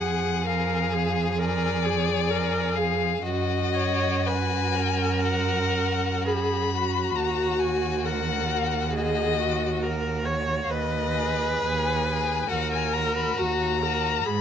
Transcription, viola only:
Already playing: G#4
0.46 A#4
0.94 G#4
1.39 A#4
1.85 G#4
2.31 A#4
2.77 G#4
3.23 F#4
3.74 C#5
4.26 B4
4.76 A#4
6.26 G#4
6.74 F#4
8.06 A#4
8.93 G#4
9.39 F#4
9.83 A#4
10.25 C#5
10.70 B4
12.50 A#4
13.38 F#4
13.83 A#4
14.26 G#4

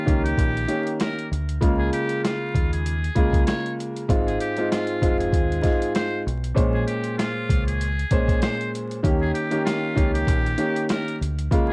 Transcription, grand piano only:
0.06 D#3 A#3 C#4 G4
0.68 D#3 A#3 C#4 G4
1.61 C#3 G#3 A#3 F4
3.15 C#3 G#3 A#3 F4
4.08 G#2 G#3 C4 F4
4.57 G#2 G#3 C4 F4
5.02 G#2 G#3 C4 F4
5.62 G#2 G#3 C4 F4
6.54 A#2 G#3 C#4 C5
8.11 A#2 G#3 C#4 C5
9.03 D#3 A#3 C#4 G4
9.51 D#3 A#3 C#4 G4
9.95 D#3 A#3 C#4 G4
10.58 D#3 A#3 C#4 G4
11.51 C#3 G#3 A#3 F4

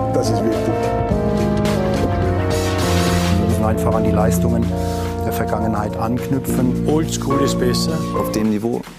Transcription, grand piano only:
Already playing: A1 A2 F4 D#5 F5 C6
0.26 F5
0.55 D#5
0.84 C5
1.11 G#1
1.38 F4
1.66 A#4 D5
1.94 F#2
2.22 F#4
2.52 A#4 D#5
2.81 F2
3.11 F4
3.43 A4 C5
3.74 A#1
4.05 F2
4.37 F4
4.69 C#5
5.00 F5
5.30 A#5
5.59 F5
5.89 C#5
6.19 A#4
6.47 A#1 A#3 F4 A#4
7.30 A#1 A#3 F4 A#4 C#5 C#6
8.14 C5 C6

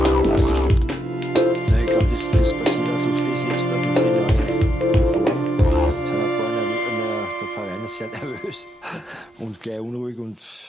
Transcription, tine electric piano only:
Already playing: D4 E4 G4 B4
0.24 D4 E4 G4 A4
1.35 E4 F4 A4 C5
1.88 E4 F4 A4 C5
2.33 E4 F4 A4 C5
3.96 E4 F4 A4 C5
4.48 E4 F4 A4 D5
4.81 E4 F4 A4 C5
4.94 E4 F4 A4 C5
5.13 E4 F4 A4 D5
5.59 E4 F4 A4 C5

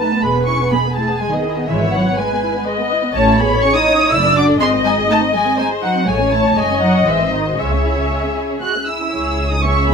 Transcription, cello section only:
0.00 A3
0.23 B3
0.47 C#4
0.71 B3
0.96 A3
1.20 G#3
1.32 D#3
1.68 E3
1.93 F#3
2.17 G#3
3.14 A3
3.38 B3
3.62 C#4
3.74 D#4
4.10 E4
4.35 D4
4.59 C4
4.84 G#3
5.08 A3
5.33 G#3
5.57 G#3
5.82 F#3
6.06 G#3
6.31 A3
6.56 G#3
6.81 F#3
7.06 E3
7.32 D#3
7.58 C#3
8.62 F#4
8.87 E4
9.50 D#4
9.63 C#4
9.87 B3

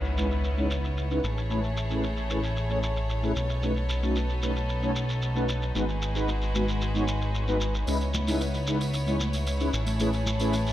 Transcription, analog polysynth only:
0.17 G#3 C#4 D#4 E4 B4
0.57 G#3 C#4 D#4 E4 C#5
1.10 G#3 C#4 D#4 E4 B4
1.49 A3 C#4 E4 G#4 B4
1.89 A3 C#4 E4 G#4 B4
2.29 A3 C#4 E4 G#4 B4
2.69 A3 C#4 E4 G#4 C#5
3.22 A3 C#4 E4 G#4 B4
3.62 A3 C#4 D#4 F#4 B4
4.02 A3 C#4 D#4 F#4 B4
4.42 A3 C#4 D#4 F#4 B4
4.82 A3 C#4 D#4 F#4 C#5
5.35 A3 C#4 D#4 F#4 B4
5.74 G#3 B3 D#4 F#4 B4
6.14 G#3 B3 D#4 F#4 B4
6.54 G#3 B3 D#4 F#4 B4
6.94 G#3 B3 D#4 F#4 C#5
7.47 G#3 B3 D#4 F#4 B4
7.87 G#3 C#4 D#4 E4 B4
8.27 G#3 C#4 D#4 E4 B4
8.67 G#3 C#4 D#4 E4 B4
9.06 G#3 C#4 D#4 E4 C#5
9.60 G#3 C#4 D#4 E4 B4
9.99 A3 C#4 E4 G#4 B4
10.39 A3 C#4 E4 G#4 B4

